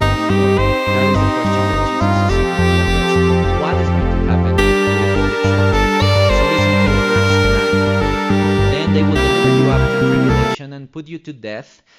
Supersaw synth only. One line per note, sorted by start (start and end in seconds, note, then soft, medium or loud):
0.00 2.28 C4 medium
0.00 2.26 D#4 medium
0.00 2.28 G4 medium
2.29 4.56 F3 medium
2.29 4.56 C4 medium
2.29 4.56 G4 medium
2.29 4.56 A4 medium
4.58 9.11 G3 medium
4.58 9.12 D4 medium
4.58 9.12 A#4 medium
4.58 9.12 A5 medium
9.16 10.55 C3 medium
9.16 10.55 G3 medium
9.16 10.55 A#3 medium
9.16 10.55 E4 medium